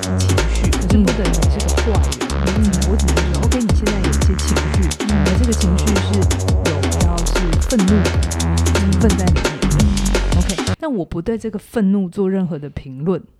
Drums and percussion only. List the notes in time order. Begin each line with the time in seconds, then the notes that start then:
0.03 closed hi-hat, shaker
0.21 closed hi-hat, shaker
0.29 snare, shaker
0.38 snare, closed hi-hat, shaker
0.55 closed hi-hat
0.64 kick, shaker
0.73 snare, closed hi-hat, shaker
0.82 shaker
0.90 kick, closed hi-hat
1.08 snare, closed hi-hat, shaker
1.25 snare, closed hi-hat
1.34 shaker
1.43 kick, closed hi-hat, shaker
1.60 closed hi-hat, shaker
1.69 shaker
1.77 snare, closed hi-hat, shaker
1.95 kick, closed hi-hat
2.04 shaker
2.12 closed hi-hat, shaker
2.21 snare, shaker
2.30 closed hi-hat
2.47 snare, closed hi-hat, shaker
2.56 kick
2.65 closed hi-hat
2.73 shaker
2.82 closed hi-hat, shaker
3.00 closed hi-hat, shaker
3.08 snare, shaker
3.17 snare, closed hi-hat, shaker
3.34 closed hi-hat
3.43 kick, shaker
3.52 snare, closed hi-hat, shaker
3.61 shaker
3.69 kick, closed hi-hat
3.87 snare, closed hi-hat, shaker
4.04 snare, closed hi-hat
4.13 shaker
4.22 kick, closed hi-hat, shaker
4.39 closed hi-hat, shaker
4.48 shaker
4.57 snare, closed hi-hat, shaker
4.74 kick, closed hi-hat
4.83 shaker
4.91 closed hi-hat, shaker
5.00 snare, shaker
5.09 closed hi-hat
5.26 snare, closed hi-hat, shaker
5.35 kick
5.44 closed hi-hat
5.52 shaker
5.61 closed hi-hat, shaker
5.79 closed hi-hat, shaker
5.87 snare, shaker
5.96 snare, closed hi-hat, shaker
6.13 closed hi-hat
6.22 kick, shaker
6.31 snare, closed hi-hat, shaker
6.40 shaker
6.48 kick, closed hi-hat
6.66 snare, closed hi-hat, shaker
6.83 snare, closed hi-hat
6.92 shaker
7.01 kick, closed hi-hat, shaker
7.18 closed hi-hat, shaker
7.27 shaker
7.36 snare, closed hi-hat, shaker
7.53 kick, closed hi-hat
7.62 shaker
7.70 closed hi-hat, shaker
7.79 snare, shaker
7.88 closed hi-hat
8.05 snare, closed hi-hat, shaker
8.14 kick
8.23 closed hi-hat
8.31 shaker
8.40 closed hi-hat, shaker
8.58 closed hi-hat, shaker
8.66 snare, shaker
8.75 snare, closed hi-hat, shaker
8.93 closed hi-hat
9.01 kick, shaker
9.10 snare, closed hi-hat, shaker
9.19 shaker
9.27 kick, closed hi-hat
9.36 snare
9.45 snare, closed hi-hat, shaker
9.62 snare, closed hi-hat, high tom
9.71 mid tom, shaker
9.80 kick, closed hi-hat, ride, shaker
9.97 closed hi-hat, ride, shaker
10.06 shaker
10.15 snare, closed hi-hat, ride, shaker
10.32 kick, closed hi-hat, ride
10.41 shaker
10.50 closed hi-hat, ride, shaker
10.58 snare, shaker
10.67 closed hi-hat, ride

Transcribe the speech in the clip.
情绪，可是不等于你是个坏人。嗯、你只能我只能说，OK，你现在有一些情绪，嗯、而这个情绪是 有比较是愤怒的成分在里面的。嗯、OK，但我不对这个愤怒做任何的评论。